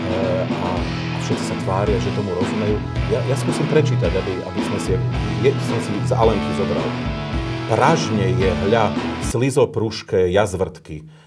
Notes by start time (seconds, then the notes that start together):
Already playing: E2 B2 E3 E4 G#4 B4
0.09 snare
0.22 E2 B2 E3, snare
0.48 G2 D3 G3, snare
0.63 snare
0.75 E2 B2 E3 E4 G#4 B4, kick, crash
1.31 A2 E3 A3, snare, open hi-hat
1.60 E2 B2
1.86 B2 F#3 B3, kick, open hi-hat
2.41 A2 E3 A3, snare, open hi-hat
2.69 E2 B2, kick
2.95 E2 B2 E3, kick, open hi-hat
3.36 snare
3.49 A2 E3 A3, snare, open hi-hat
3.77 E2 B2
4.03 B2 F#3 B3, kick, open hi-hat
4.57 A2 E3 A3, snare, open hi-hat
4.86 E2 B2, kick
5.11 E2 B2 E3 E4 G#4, kick, open hi-hat
5.16 B4
5.56 snare
5.67 A2 E3 A3, snare, open hi-hat
5.95 E2 B2
6.22 D3 A3 D4 A4 D5, kick, open hi-hat
6.77 E2 B2 E3 E4 G#4 B4, snare, open hi-hat
7.03 D3 A3 D4, kick
7.31 E2 B2 E3, kick, open hi-hat
7.84 A2 E3 A3
7.88 snare, open hi-hat
8.13 E2 B2
8.40 D3 A3 D4 A4 D5, kick, open hi-hat
8.94 E2 B2 E3 E4 B4, snare, open hi-hat
8.98 G#4
9.23 D3 A3 D4, kick